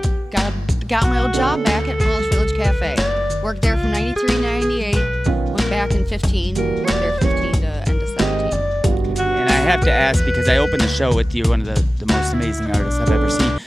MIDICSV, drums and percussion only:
0, 0, Header, 1, 2, 480
1, 0, Start_track
1, 0, Key_signature, 2, "minor"
1, 0, Tempo, 652174
1, 749, Time_signature, 4, 2, 24, 8
1, 9996, End_track
2, 0, Start_track
2, 0, Title_t, "Drums"
2, 24, Note_on_c, 9, 42, 40
2, 24, Note_on_c, 9, 82, 40
2, 32, Note_on_c, 9, 36, 73
2, 98, Note_off_c, 9, 42, 0
2, 98, Note_off_c, 9, 82, 0
2, 106, Note_off_c, 9, 36, 0
2, 270, Note_on_c, 9, 42, 65
2, 275, Note_on_c, 9, 38, 99
2, 344, Note_off_c, 9, 42, 0
2, 349, Note_off_c, 9, 38, 0
2, 506, Note_on_c, 9, 36, 98
2, 510, Note_on_c, 9, 82, 53
2, 580, Note_off_c, 9, 36, 0
2, 584, Note_off_c, 9, 82, 0
2, 745, Note_on_c, 9, 82, 55
2, 748, Note_on_c, 9, 36, 96
2, 748, Note_on_c, 9, 42, 74
2, 819, Note_off_c, 9, 82, 0
2, 822, Note_off_c, 9, 36, 0
2, 822, Note_off_c, 9, 42, 0
2, 892, Note_on_c, 9, 63, 57
2, 892, Note_on_c, 9, 82, 46
2, 965, Note_off_c, 9, 63, 0
2, 965, Note_off_c, 9, 82, 0
2, 984, Note_on_c, 9, 42, 49
2, 984, Note_on_c, 9, 82, 52
2, 987, Note_off_c, 9, 82, 0
2, 987, Note_on_c, 9, 64, 60
2, 987, Note_on_c, 9, 82, 45
2, 1058, Note_off_c, 9, 42, 0
2, 1061, Note_off_c, 9, 64, 0
2, 1061, Note_off_c, 9, 82, 0
2, 1133, Note_on_c, 9, 82, 39
2, 1207, Note_off_c, 9, 82, 0
2, 1222, Note_on_c, 9, 42, 64
2, 1228, Note_on_c, 9, 38, 106
2, 1233, Note_on_c, 9, 82, 57
2, 1295, Note_off_c, 9, 42, 0
2, 1302, Note_off_c, 9, 38, 0
2, 1306, Note_off_c, 9, 82, 0
2, 1375, Note_on_c, 9, 82, 42
2, 1448, Note_off_c, 9, 82, 0
2, 1468, Note_on_c, 9, 64, 53
2, 1468, Note_on_c, 9, 82, 40
2, 1471, Note_off_c, 9, 82, 0
2, 1471, Note_on_c, 9, 82, 46
2, 1472, Note_on_c, 9, 36, 80
2, 1476, Note_on_c, 9, 38, 31
2, 1542, Note_off_c, 9, 64, 0
2, 1545, Note_off_c, 9, 36, 0
2, 1545, Note_off_c, 9, 82, 0
2, 1550, Note_off_c, 9, 38, 0
2, 1614, Note_on_c, 9, 63, 62
2, 1614, Note_on_c, 9, 82, 44
2, 1688, Note_off_c, 9, 63, 0
2, 1688, Note_off_c, 9, 82, 0
2, 1705, Note_on_c, 9, 36, 81
2, 1707, Note_on_c, 9, 42, 82
2, 1712, Note_on_c, 9, 63, 42
2, 1712, Note_on_c, 9, 82, 65
2, 1778, Note_off_c, 9, 36, 0
2, 1780, Note_off_c, 9, 42, 0
2, 1786, Note_off_c, 9, 63, 0
2, 1786, Note_off_c, 9, 82, 0
2, 1858, Note_on_c, 9, 82, 39
2, 1931, Note_off_c, 9, 82, 0
2, 1943, Note_on_c, 9, 82, 40
2, 1947, Note_off_c, 9, 82, 0
2, 1947, Note_on_c, 9, 82, 40
2, 1953, Note_on_c, 9, 36, 82
2, 2021, Note_off_c, 9, 82, 0
2, 2027, Note_off_c, 9, 36, 0
2, 2096, Note_on_c, 9, 63, 54
2, 2096, Note_on_c, 9, 82, 36
2, 2169, Note_off_c, 9, 63, 0
2, 2169, Note_off_c, 9, 82, 0
2, 2183, Note_on_c, 9, 82, 50
2, 2186, Note_on_c, 9, 42, 67
2, 2192, Note_on_c, 9, 38, 99
2, 2257, Note_off_c, 9, 82, 0
2, 2260, Note_off_c, 9, 42, 0
2, 2265, Note_off_c, 9, 38, 0
2, 2327, Note_on_c, 9, 82, 38
2, 2401, Note_off_c, 9, 82, 0
2, 2427, Note_on_c, 9, 64, 68
2, 2427, Note_on_c, 9, 82, 49
2, 2429, Note_off_c, 9, 82, 0
2, 2429, Note_on_c, 9, 82, 51
2, 2500, Note_off_c, 9, 64, 0
2, 2503, Note_off_c, 9, 82, 0
2, 2573, Note_on_c, 9, 82, 37
2, 2646, Note_off_c, 9, 82, 0
2, 2663, Note_on_c, 9, 82, 61
2, 2672, Note_on_c, 9, 36, 104
2, 2672, Note_on_c, 9, 42, 79
2, 2737, Note_off_c, 9, 82, 0
2, 2745, Note_off_c, 9, 36, 0
2, 2746, Note_off_c, 9, 42, 0
2, 2819, Note_on_c, 9, 63, 65
2, 2819, Note_on_c, 9, 82, 45
2, 2892, Note_off_c, 9, 63, 0
2, 2892, Note_off_c, 9, 82, 0
2, 2904, Note_on_c, 9, 42, 56
2, 2904, Note_on_c, 9, 82, 50
2, 2912, Note_off_c, 9, 82, 0
2, 2912, Note_on_c, 9, 64, 55
2, 2912, Note_on_c, 9, 82, 46
2, 2977, Note_off_c, 9, 42, 0
2, 2985, Note_off_c, 9, 64, 0
2, 2985, Note_off_c, 9, 82, 0
2, 3056, Note_on_c, 9, 82, 40
2, 3129, Note_off_c, 9, 82, 0
2, 3148, Note_on_c, 9, 42, 67
2, 3148, Note_on_c, 9, 82, 59
2, 3155, Note_on_c, 9, 38, 105
2, 3221, Note_off_c, 9, 82, 0
2, 3222, Note_off_c, 9, 42, 0
2, 3229, Note_off_c, 9, 38, 0
2, 3293, Note_on_c, 9, 82, 43
2, 3366, Note_off_c, 9, 82, 0
2, 3385, Note_on_c, 9, 64, 50
2, 3385, Note_on_c, 9, 82, 40
2, 3394, Note_off_c, 9, 82, 0
2, 3394, Note_on_c, 9, 82, 44
2, 3459, Note_off_c, 9, 64, 0
2, 3468, Note_off_c, 9, 82, 0
2, 3538, Note_on_c, 9, 63, 67
2, 3538, Note_on_c, 9, 82, 46
2, 3611, Note_off_c, 9, 63, 0
2, 3611, Note_off_c, 9, 82, 0
2, 3627, Note_on_c, 9, 36, 74
2, 3628, Note_on_c, 9, 42, 81
2, 3630, Note_on_c, 9, 63, 45
2, 3630, Note_on_c, 9, 82, 60
2, 3634, Note_on_c, 9, 38, 30
2, 3701, Note_off_c, 9, 36, 0
2, 3701, Note_off_c, 9, 42, 0
2, 3703, Note_off_c, 9, 63, 0
2, 3703, Note_off_c, 9, 82, 0
2, 3708, Note_off_c, 9, 38, 0
2, 3777, Note_on_c, 9, 82, 42
2, 3851, Note_off_c, 9, 82, 0
2, 3860, Note_on_c, 9, 82, 39
2, 3874, Note_on_c, 9, 36, 88
2, 3876, Note_off_c, 9, 82, 0
2, 3876, Note_on_c, 9, 82, 40
2, 3948, Note_off_c, 9, 36, 0
2, 3950, Note_off_c, 9, 82, 0
2, 4020, Note_on_c, 9, 63, 50
2, 4020, Note_on_c, 9, 82, 37
2, 4093, Note_off_c, 9, 63, 0
2, 4093, Note_off_c, 9, 82, 0
2, 4105, Note_on_c, 9, 42, 59
2, 4111, Note_on_c, 9, 38, 105
2, 4114, Note_on_c, 9, 82, 50
2, 4179, Note_off_c, 9, 42, 0
2, 4184, Note_off_c, 9, 38, 0
2, 4188, Note_off_c, 9, 82, 0
2, 4256, Note_on_c, 9, 82, 37
2, 4329, Note_off_c, 9, 82, 0
2, 4346, Note_on_c, 9, 36, 95
2, 4347, Note_on_c, 9, 64, 62
2, 4347, Note_on_c, 9, 82, 51
2, 4420, Note_off_c, 9, 36, 0
2, 4420, Note_off_c, 9, 64, 0
2, 4421, Note_off_c, 9, 82, 0
2, 4497, Note_on_c, 9, 82, 37
2, 4571, Note_off_c, 9, 82, 0
2, 4586, Note_on_c, 9, 82, 58
2, 4589, Note_on_c, 9, 36, 101
2, 4589, Note_on_c, 9, 42, 74
2, 4659, Note_off_c, 9, 82, 0
2, 4662, Note_off_c, 9, 36, 0
2, 4663, Note_off_c, 9, 42, 0
2, 4738, Note_on_c, 9, 63, 62
2, 4738, Note_on_c, 9, 82, 47
2, 4812, Note_off_c, 9, 63, 0
2, 4812, Note_off_c, 9, 82, 0
2, 4824, Note_on_c, 9, 42, 49
2, 4824, Note_on_c, 9, 82, 54
2, 4828, Note_off_c, 9, 82, 0
2, 4828, Note_on_c, 9, 64, 62
2, 4828, Note_on_c, 9, 82, 40
2, 4897, Note_off_c, 9, 42, 0
2, 4902, Note_off_c, 9, 64, 0
2, 4902, Note_off_c, 9, 82, 0
2, 4979, Note_on_c, 9, 82, 44
2, 5052, Note_off_c, 9, 82, 0
2, 5060, Note_on_c, 9, 42, 64
2, 5067, Note_on_c, 9, 38, 95
2, 5075, Note_on_c, 9, 82, 62
2, 5134, Note_off_c, 9, 42, 0
2, 5141, Note_off_c, 9, 38, 0
2, 5149, Note_off_c, 9, 82, 0
2, 5219, Note_on_c, 9, 82, 46
2, 5292, Note_off_c, 9, 82, 0
2, 5306, Note_on_c, 9, 82, 50
2, 5310, Note_on_c, 9, 36, 89
2, 5311, Note_on_c, 9, 38, 34
2, 5313, Note_off_c, 9, 82, 0
2, 5313, Note_on_c, 9, 64, 51
2, 5313, Note_on_c, 9, 82, 38
2, 5384, Note_off_c, 9, 36, 0
2, 5384, Note_off_c, 9, 38, 0
2, 5387, Note_off_c, 9, 64, 0
2, 5387, Note_off_c, 9, 82, 0
2, 5456, Note_on_c, 9, 63, 64
2, 5456, Note_on_c, 9, 82, 48
2, 5529, Note_off_c, 9, 63, 0
2, 5529, Note_off_c, 9, 82, 0
2, 5545, Note_on_c, 9, 36, 73
2, 5546, Note_on_c, 9, 42, 80
2, 5552, Note_on_c, 9, 63, 44
2, 5552, Note_on_c, 9, 82, 60
2, 5618, Note_off_c, 9, 36, 0
2, 5620, Note_off_c, 9, 42, 0
2, 5626, Note_off_c, 9, 63, 0
2, 5626, Note_off_c, 9, 82, 0
2, 5695, Note_on_c, 9, 82, 38
2, 5769, Note_off_c, 9, 82, 0
2, 5780, Note_on_c, 9, 82, 43
2, 5792, Note_on_c, 9, 36, 87
2, 5795, Note_off_c, 9, 82, 0
2, 5795, Note_on_c, 9, 82, 39
2, 5865, Note_off_c, 9, 36, 0
2, 5868, Note_off_c, 9, 82, 0
2, 5943, Note_on_c, 9, 63, 50
2, 5943, Note_on_c, 9, 82, 38
2, 6016, Note_off_c, 9, 63, 0
2, 6016, Note_off_c, 9, 82, 0
2, 6026, Note_on_c, 9, 42, 67
2, 6031, Note_on_c, 9, 38, 99
2, 6032, Note_on_c, 9, 82, 57
2, 6100, Note_off_c, 9, 42, 0
2, 6105, Note_off_c, 9, 38, 0
2, 6105, Note_off_c, 9, 82, 0
2, 6171, Note_on_c, 9, 82, 34
2, 6245, Note_off_c, 9, 82, 0
2, 6266, Note_on_c, 9, 64, 66
2, 6266, Note_on_c, 9, 82, 51
2, 6339, Note_off_c, 9, 64, 0
2, 6340, Note_off_c, 9, 82, 0
2, 6413, Note_on_c, 9, 82, 41
2, 6487, Note_off_c, 9, 82, 0
2, 6505, Note_on_c, 9, 82, 62
2, 6506, Note_on_c, 9, 42, 78
2, 6507, Note_on_c, 9, 36, 109
2, 6579, Note_off_c, 9, 82, 0
2, 6580, Note_off_c, 9, 36, 0
2, 6580, Note_off_c, 9, 42, 0
2, 6656, Note_on_c, 9, 63, 59
2, 6656, Note_on_c, 9, 82, 43
2, 6730, Note_off_c, 9, 63, 0
2, 6730, Note_off_c, 9, 82, 0
2, 6741, Note_on_c, 9, 42, 55
2, 6741, Note_on_c, 9, 82, 53
2, 6742, Note_off_c, 9, 82, 0
2, 6742, Note_on_c, 9, 63, 43
2, 6742, Note_on_c, 9, 64, 59
2, 6742, Note_on_c, 9, 82, 42
2, 6815, Note_off_c, 9, 42, 0
2, 6815, Note_off_c, 9, 63, 0
2, 6815, Note_off_c, 9, 64, 0
2, 6815, Note_off_c, 9, 82, 0
2, 6893, Note_on_c, 9, 82, 39
2, 6967, Note_off_c, 9, 82, 0
2, 6981, Note_on_c, 9, 42, 71
2, 6988, Note_on_c, 9, 38, 100
2, 6988, Note_on_c, 9, 82, 57
2, 7055, Note_off_c, 9, 42, 0
2, 7061, Note_off_c, 9, 38, 0
2, 7061, Note_off_c, 9, 82, 0
2, 7133, Note_on_c, 9, 82, 45
2, 7206, Note_off_c, 9, 82, 0
2, 7224, Note_on_c, 9, 64, 48
2, 7224, Note_on_c, 9, 82, 41
2, 7225, Note_off_c, 9, 82, 0
2, 7225, Note_on_c, 9, 82, 52
2, 7228, Note_on_c, 9, 36, 80
2, 7297, Note_off_c, 9, 64, 0
2, 7298, Note_off_c, 9, 82, 0
2, 7302, Note_off_c, 9, 36, 0
2, 7364, Note_on_c, 9, 63, 66
2, 7364, Note_on_c, 9, 82, 45
2, 7438, Note_off_c, 9, 63, 0
2, 7438, Note_off_c, 9, 82, 0
2, 7460, Note_on_c, 9, 63, 42
2, 7460, Note_on_c, 9, 82, 69
2, 7461, Note_on_c, 9, 36, 81
2, 7461, Note_on_c, 9, 42, 78
2, 7468, Note_on_c, 9, 38, 28
2, 7533, Note_off_c, 9, 63, 0
2, 7533, Note_off_c, 9, 82, 0
2, 7535, Note_off_c, 9, 36, 0
2, 7535, Note_off_c, 9, 42, 0
2, 7541, Note_off_c, 9, 38, 0
2, 7608, Note_on_c, 9, 82, 43
2, 7681, Note_off_c, 9, 82, 0
2, 7693, Note_on_c, 9, 42, 42
2, 7693, Note_on_c, 9, 82, 40
2, 7707, Note_off_c, 9, 82, 0
2, 7707, Note_on_c, 9, 82, 38
2, 7708, Note_on_c, 9, 36, 81
2, 7767, Note_off_c, 9, 42, 0
2, 7780, Note_off_c, 9, 82, 0
2, 7781, Note_off_c, 9, 36, 0
2, 7851, Note_on_c, 9, 63, 57
2, 7851, Note_on_c, 9, 82, 37
2, 7925, Note_off_c, 9, 63, 0
2, 7925, Note_off_c, 9, 82, 0
2, 7943, Note_on_c, 9, 42, 68
2, 7946, Note_on_c, 9, 82, 53
2, 7948, Note_on_c, 9, 38, 108
2, 8016, Note_off_c, 9, 42, 0
2, 8019, Note_off_c, 9, 82, 0
2, 8022, Note_off_c, 9, 38, 0
2, 8089, Note_on_c, 9, 82, 32
2, 8163, Note_off_c, 9, 82, 0
2, 8180, Note_on_c, 9, 82, 51
2, 8181, Note_on_c, 9, 36, 91
2, 8185, Note_off_c, 9, 82, 0
2, 8185, Note_on_c, 9, 64, 65
2, 8185, Note_on_c, 9, 82, 46
2, 8254, Note_off_c, 9, 36, 0
2, 8258, Note_off_c, 9, 64, 0
2, 8258, Note_off_c, 9, 82, 0
2, 8336, Note_on_c, 9, 82, 37
2, 8410, Note_off_c, 9, 82, 0
2, 8421, Note_on_c, 9, 82, 60
2, 8423, Note_on_c, 9, 42, 77
2, 8424, Note_on_c, 9, 36, 108
2, 8495, Note_off_c, 9, 82, 0
2, 8496, Note_off_c, 9, 42, 0
2, 8497, Note_off_c, 9, 36, 0
2, 8572, Note_on_c, 9, 63, 62
2, 8572, Note_on_c, 9, 82, 45
2, 8645, Note_off_c, 9, 63, 0
2, 8645, Note_off_c, 9, 82, 0
2, 8654, Note_on_c, 9, 42, 58
2, 8654, Note_on_c, 9, 82, 52
2, 8659, Note_off_c, 9, 82, 0
2, 8659, Note_on_c, 9, 64, 62
2, 8659, Note_on_c, 9, 82, 43
2, 8660, Note_on_c, 9, 36, 94
2, 8727, Note_off_c, 9, 42, 0
2, 8733, Note_off_c, 9, 64, 0
2, 8733, Note_off_c, 9, 82, 0
2, 8734, Note_off_c, 9, 36, 0
2, 8806, Note_on_c, 9, 82, 39
2, 8880, Note_off_c, 9, 82, 0
2, 8894, Note_on_c, 9, 42, 61
2, 8900, Note_on_c, 9, 38, 104
2, 8901, Note_on_c, 9, 82, 56
2, 8967, Note_off_c, 9, 42, 0
2, 8974, Note_off_c, 9, 38, 0
2, 8975, Note_off_c, 9, 82, 0
2, 9048, Note_on_c, 9, 82, 45
2, 9122, Note_off_c, 9, 82, 0
2, 9139, Note_on_c, 9, 64, 54
2, 9139, Note_on_c, 9, 82, 40
2, 9140, Note_off_c, 9, 82, 0
2, 9140, Note_on_c, 9, 82, 45
2, 9213, Note_off_c, 9, 64, 0
2, 9214, Note_off_c, 9, 82, 0
2, 9290, Note_on_c, 9, 82, 46
2, 9364, Note_off_c, 9, 82, 0
2, 9377, Note_on_c, 9, 36, 78
2, 9377, Note_on_c, 9, 42, 80
2, 9381, Note_on_c, 9, 63, 47
2, 9381, Note_on_c, 9, 82, 61
2, 9450, Note_off_c, 9, 36, 0
2, 9450, Note_off_c, 9, 42, 0
2, 9455, Note_off_c, 9, 63, 0
2, 9455, Note_off_c, 9, 82, 0
2, 9525, Note_on_c, 9, 82, 42
2, 9598, Note_off_c, 9, 82, 0
2, 9612, Note_on_c, 9, 82, 42
2, 9625, Note_on_c, 9, 36, 85
2, 9627, Note_off_c, 9, 82, 0
2, 9627, Note_on_c, 9, 82, 44
2, 9698, Note_off_c, 9, 36, 0
2, 9701, Note_off_c, 9, 82, 0
2, 9771, Note_on_c, 9, 63, 59
2, 9771, Note_on_c, 9, 82, 41
2, 9844, Note_off_c, 9, 63, 0
2, 9844, Note_off_c, 9, 82, 0
2, 9857, Note_on_c, 9, 42, 67
2, 9862, Note_on_c, 9, 38, 106
2, 9866, Note_on_c, 9, 82, 54
2, 9930, Note_off_c, 9, 42, 0
2, 9936, Note_off_c, 9, 38, 0
2, 9939, Note_off_c, 9, 82, 0
2, 9996, End_track
0, 0, End_of_file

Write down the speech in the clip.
got a got my old job back at Polish Village Cafe. Worked there from 93 to 98. Went back in 15. Worked there 15 to end of 17. Okay, and I have to ask because I opened the show with you, one of the, the most amazing artists I've ever seen.